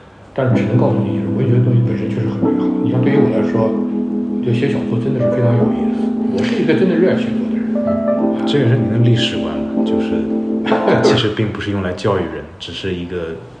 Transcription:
0.50 A2 G3 C4 D4
0.55 E4 B4
2.42 F#3 B3 C#4 D#4 A4
3.05 G#3 B3 D4
3.09 E4 G#4
5.20 D5
5.32 B4
5.52 G#4
5.61 A3 B3 D4
5.66 F4 G4
7.75 D5
7.87 E5
8.08 D5
8.16 A3 C4 D4
8.20 E4 G4
9.76 A3 C4 D4 E4 G4
9.86 A4
10.71 A3 C4 D4 E4 F4

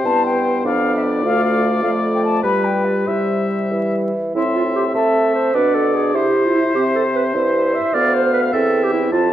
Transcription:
Already playing: C5
0.04 G2 B3 E4 A5
0.25 G5
0.64 F2 D4 D5 F5
0.96 E5
1.05 D5
1.23 D2 A3 F4 F5
1.44 F5
1.83 F2 A3 F4 F5
2.14 G5
2.24 A5
2.43 G2 G3 B4 B5
2.64 G5
2.85 D5
3.06 C3 G3 E4 C5 E5
3.71 E3
4.35 A2 C4 E4 E5 C6
4.55 F4
4.75 G4
4.95 A3 A4 E5 A5
5.35 C5
5.54 B2 D4 B4 D5 F#5
5.75 A4
5.95 G#4
6.14 C3 E4 G4 C5 E5
6.45 F4
6.55 E4
6.74 C3 C4 G4
6.95 A4
7.15 B4
7.35 G2 E4 C5 E5
7.74 E5
7.94 D2 B3 D5 F5
8.14 C5
8.33 B4
8.53 E2 C4 A4 E5 G5
8.83 G4
8.93 E4
9.12 F2 C4 F4 A5

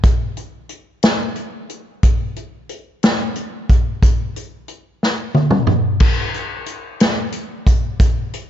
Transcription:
0.03 kick, closed hi-hat
0.37 closed hi-hat
0.69 closed hi-hat
1.03 snare, closed hi-hat
1.36 closed hi-hat
1.69 closed hi-hat
2.03 kick, closed hi-hat
2.36 closed hi-hat
2.69 closed hi-hat
3.03 snare, closed hi-hat
3.35 closed hi-hat
3.70 kick, closed hi-hat
4.03 kick, closed hi-hat
4.36 closed hi-hat
4.68 closed hi-hat
5.03 snare
5.35 high tom
5.51 mid tom
5.67 mid tom
6.00 kick, crash
6.34 closed hi-hat
6.66 closed hi-hat
7.00 snare, closed hi-hat
7.32 closed hi-hat
7.67 kick, closed hi-hat
8.00 kick, closed hi-hat
8.33 closed hi-hat

